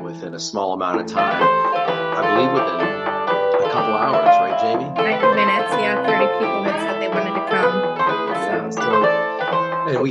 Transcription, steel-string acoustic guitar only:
0.00 E3
0.95 A3
1.41 G4 A4 C5
1.89 E3
2.35 G4 A4 C5
2.84 G3
3.31 G4 B4 D5
3.79 D3
4.26 G4 B4 D5
4.75 F3
5.21 F4 A4 C5
5.69 C3
6.18 F4 A4 C5
6.66 E3
7.13 G#3 E4 B4
7.60 B2
8.08 E4 G#4 B4
8.55 A3
9.01 E4 A4 C5
9.51 E3
9.98 E4 A4 C5

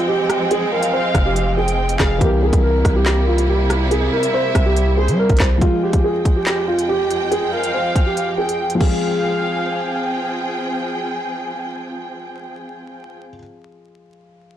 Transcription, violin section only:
0.72 F5
1.57 G5
2.00 F5
4.13 E5
4.98 C5
7.53 F5
8.38 G5
8.81 F5

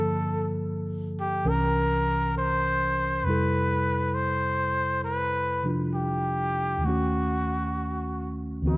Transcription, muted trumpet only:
Already playing: A4
1.20 G4
1.49 A#4
2.38 C5
3.24 B4
4.14 C5
5.04 B4
5.95 G4
6.85 F#4
8.69 E4

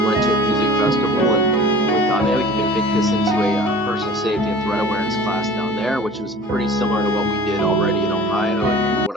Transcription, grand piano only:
Already playing: C#2 G#2 F#3 E4 G#4 E5
0.15 C#2 D#5
0.50 D#4
0.86 C#3
1.17 F#3 C#5
1.53 B4
1.87 D#4
2.20 C#2 C#5
2.57 E4
2.93 G#2
3.27 G#3 F#5
3.65 D#5
4.00 E4
4.36 C#2 E5
4.71 E4
5.06 B2
5.42 A3
5.77 B4
6.14 E4
6.49 C#2 B4
6.85 E4
7.23 G#2
7.58 F#3 E5
7.93 G#4
8.28 E4
8.62 C#2 D#5
8.96 D#4

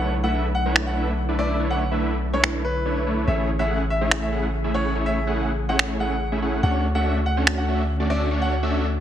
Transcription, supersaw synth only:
Already playing: A3 D4 E4 B4 C#5
0.24 A3 D4 E4 B4 E5
0.66 A3 D4 E4 B4 C#5
0.97 A3 D4 E4 B4 E5
1.29 A3 D4 E4 B4 D5
1.39 A3 D4 E4 B4 E5
1.60 A3 D4 E4 B4 C#5
1.91 A3 D4 E4 B4 E5
2.33 A3 D4 E4 B4 C#5
2.86 A3 D4 E4 B4 C#5
3.07 A3 D4 E4 B4 C#5
3.27 A3 C#4 E4 G#4 C#5
3.59 A3 C#4 E4 G#4 F#5
4.01 A3 C#4 E4 G#4 C#5
4.32 A3 C#4 E4 G#4 F#5
4.64 A3 C#4 E4 G#4 E5
4.74 A3 C#4 E4 G#4 F#5
4.95 A3 C#4 E4 G#4 C#5
5.27 A3 C#4 E4 G#4 F#5
5.69 A3 C#4 E4 G#4 C#5
6.00 A3 C#4 E4 G#4 F#5
6.32 A3 C#4 E4 G#4 E5
6.42 A3 C#4 E4 G#4 F#5
6.63 A3 C#4 D4 F#4 C#5
6.95 A3 C#4 D4 F#4 E5
7.37 A3 C#4 D4 F#4 C#5
7.68 A3 C#4 D4 F#4 E5
8.00 A3 C#4 D4 F#4 D5
8.10 A3 C#4 D4 F#4 E5
8.31 A3 C#4 D4 F#4 C#5
8.63 A3 C#4 D4 F#4 E5

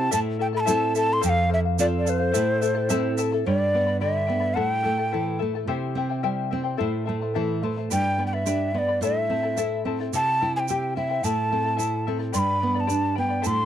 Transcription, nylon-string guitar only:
Already playing: C4 E4 G4
0.13 A2
0.68 C4 E4 A4
1.24 F2
1.79 C4 F4 A4
2.36 A2
2.90 C4 E4 A4
3.46 G2
3.75 B3
4.01 D3
4.29 B3
4.57 A2
4.86 A3
5.14 E3
5.42 A3
5.67 C3
5.95 C4
6.24 G3
6.53 C4
6.80 A2
7.09 A3
7.36 E3
7.63 A3
7.92 G2
8.18 B3
8.47 D4
8.74 B3
9.01 A2
9.30 C4
9.57 E4
9.85 C4
10.13 C3
10.42 E4
10.70 G4
10.97 E4
11.24 A2
11.53 C4
11.79 E4
12.08 C4
12.34 G2
12.63 B3
12.91 D4
13.18 B3
13.46 A2

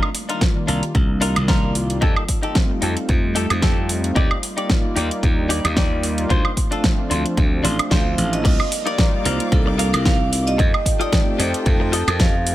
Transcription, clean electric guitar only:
0.29 D4 D#4 F4 A#4
0.55 muted clean electric guitar stroke
0.67 D4 D#4 F4 A#4
0.94 muted clean electric guitar stroke
1.21 D4 D#4 F4 A#4
1.48 D4 D#4 F4 A#4
2.01 D#4 G4 A4
2.43 D#4 G4 A4
2.70 muted clean electric guitar stroke
2.82 D#4 G4 A4
3.09 muted clean electric guitar stroke
3.35 D#4 G4 A4
3.62 D#4 G4 A4
4.15 D#4 G4 D5
4.57 D#4 G4 D5
4.84 muted clean electric guitar stroke
4.96 D#4 G4 D5
5.22 muted clean electric guitar stroke
5.49 D#4 G4 D5
5.76 D#4 G4 D5
6.29 D4 F4 C5
6.71 D4 F4 A4
6.98 muted clean electric guitar stroke
7.10 D4 F4 C5
7.37 muted clean electric guitar stroke
7.64 D4 F4 C5
7.90 D4 F4 C5
8.44 muted clean electric guitar stroke
8.59 muted clean electric guitar stroke
8.86 D#4 F4 A#4 D5
9.25 D#4 F4 A#4 F5
9.66 muted clean electric guitar stroke
9.78 D#4 F4 A#4 F5
10.58 muted clean electric guitar stroke
10.73 muted clean electric guitar stroke
11.00 F4 G4 A4 D#5
11.38 F4 G4 A4 D#5
11.80 muted clean electric guitar stroke
11.92 F4 G4 A4 D#5

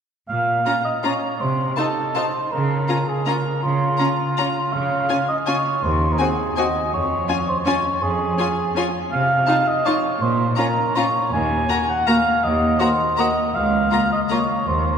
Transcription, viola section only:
0.66 C#4
1.04 C#4
1.78 D#4
2.16 D#4
2.89 C#4
3.27 C#4
4.00 C#4
4.38 C#4
5.10 C#4
5.47 C#4
6.19 C4
6.57 C4
7.29 C#4
7.66 C#4
8.38 C#4
8.77 C#4
9.48 D#4
9.86 D#4
10.58 C#4
10.96 C#4
11.69 A#3
12.08 A#3
12.82 A#3
13.19 A#3
13.93 A#3
14.31 A#3

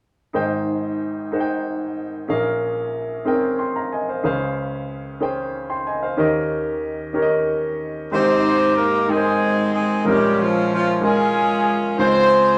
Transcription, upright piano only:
0.33 G#1 G#2 D#4 G#4 C5 G5
1.31 D#4 G#4 C5 F#5
1.40 G5
2.28 A#1 A#2 C#4 G#4 A#4 F5
3.25 C4 G#4 A#4 G5
3.32 C#4
3.59 G5 C6
3.76 F5 A#5
3.92 D#5 G#5
4.09 C5 F5
4.23 C#2 C#3 C#4 G#4 C5 F5
5.20 C#4 G#4 C5 G5
5.70 G5 C6
5.87 D#5 G#5
6.03 C5 F5
6.17 D#2 D#3 C#4 G4 A#4 D#5
7.13 C#4 G4 A#4 C#5
7.22 D#5
8.11 G#1 G#2 G#3 D#4 G4 C5
9.08 G#3 D#4 A#4 G5
9.17 C5
10.04 A#1 A#2 G#3 C4 F4 A#4
10.12 C#4
11.00 G#3 C#4 F4 A#4
11.98 C#2 C#3 G#3 C#4 F4 C5

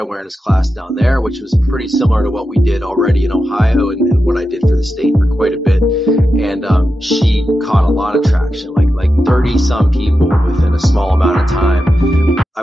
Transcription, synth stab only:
0.49 C4 D4 F4
0.89 C4 D4 F4
1.26 C4 D4 F4
1.67 C4 D4 G4
1.93 C4 D4 F4
2.18 C4 D4 F4
2.56 C4 D4 F4
2.96 C4 D4 F4
3.33 C4 D4 F4
3.74 C4 D4 G4
3.99 C4 D4 F4
4.25 C4 D4 F4
4.62 A#3 D4 A4
5.03 A#3 D4 A4
5.40 A#3 D4 A4
5.80 A#3 D4 A#4
6.06 A#3 D4 A4
6.32 A#3 D4 A4
6.69 A#3 D4 A4
7.10 A#3 D4 A4
7.47 A#3 D4 A4
7.87 A#3 D4 A#4
8.13 A#3 D4 A4
8.50 A#3 D4 A4
8.76 C4 D4 F4
9.17 C4 D4 F4
9.54 C4 D4 F4
9.94 C4 D4 G4
10.20 C4 D4 F4
10.46 C4 D4 F4
10.83 C4 D4 F4
11.23 C4 D4 F4
11.61 C4 D4 F4
12.01 C4 D4 G4
12.27 C4 D4 F4

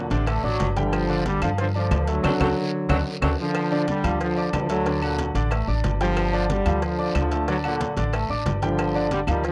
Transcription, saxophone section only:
0.11 C3
0.28 D3
0.44 F#3
2.24 C3 D3 F#3
2.41 C3 D3 F#3
2.89 C3 D3 F#3
3.22 C3 D3 F#3

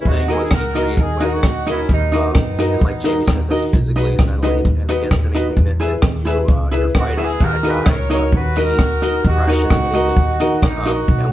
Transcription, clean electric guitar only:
0.28 D#4 F#4 A#4 D#5
0.51 muted clean electric guitar stroke
0.75 D#4 F#4 A#4 D#5
1.20 D#4 F#4 A#4 D#5
1.43 muted clean electric guitar stroke
1.66 D#4 F#4 A#4 D#5
2.12 D#4 F#4 A#4 D#5
2.34 muted clean electric guitar stroke
2.59 D#4 F#4 A#4 D#5
3.04 D#4 F#4 A#4 D#5
3.26 muted clean electric guitar stroke
3.51 D#4 F#4 A#4 D#5
3.96 D#4 F#4 B4 D#5
4.19 muted clean electric guitar stroke
4.43 D#4 F#4 B4 D#5
4.89 D#4 F#4 B4 D#5
5.11 muted clean electric guitar stroke
5.35 D#4 F#4 B4 D#5
5.80 E4 G#4 B4 E5
6.02 muted clean electric guitar stroke
6.25 E4 G#4 B4 E5
6.71 E4 G#4 B4 E5
7.17 E4 G#4 B4 E5
7.63 D#4 F#4 A#4 D#5
7.86 muted clean electric guitar stroke
8.10 D#4 F#4 A#4 D#5
8.57 D#4 F#4 A#4 D#5
8.78 muted clean electric guitar stroke
9.02 D#4 F#4 A#4 D#5
9.47 D#4 F#4 A#4 D#5
9.70 muted clean electric guitar stroke
9.94 D#4 F#4 A#4 D#5
10.40 D#4 F#4 A#4 D#5
10.86 D#4 F#4 A#4 D#5

